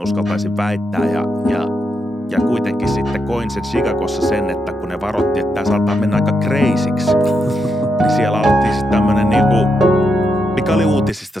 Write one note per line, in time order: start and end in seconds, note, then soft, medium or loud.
0.04 2.80 G#2 soft
0.97 1.43 B3 soft
0.97 1.44 D#4 soft
0.97 1.45 G#4 soft
1.45 2.36 B3 soft
1.45 2.36 D#4 soft
1.45 2.36 G#4 soft
2.37 2.82 B3 soft
2.37 2.83 D#4 soft
2.37 2.83 G#4 soft
2.83 5.61 C#2 medium
3.75 4.20 C#4 soft
3.75 4.21 F#4 soft
3.75 4.22 G#4 soft
4.22 5.14 C#4 soft
4.22 5.15 F#4 soft
4.22 5.15 G#4 soft
5.18 5.64 C#4 soft
5.18 5.64 F#4 soft
5.18 5.65 G#4 soft
5.66 8.41 G#2 soft
6.14 7.95 D#3 soft
6.61 8.41 B3 soft
7.07 8.40 D#4 soft
7.07 8.42 G#4 soft
7.07 8.42 B4 soft
7.07 8.02 D#5 medium
8.00 8.44 D#3 soft
8.00 8.42 F#5 medium
8.43 11.10 C#2 medium
8.43 9.77 C#5 medium
8.43 9.37 G#5 medium
8.91 10.67 G#2 soft
9.33 11.10 C#3 soft
9.33 9.76 F#5 medium
9.81 11.10 F#3 soft
9.81 11.10 F#4 soft
9.81 11.10 G#4 soft
9.81 10.78 C#5 medium
10.69 11.10 G#2 soft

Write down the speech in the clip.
uskaltaisin väittää, ja, ja, ja kuitenkin sitten koin sen Chicagossa sen, että kun ne varotti, että tämä saattaa mennä aika kreisiksi, niin siellä aloitti sitten tämmöinen niin kuin, mikä oli uutisista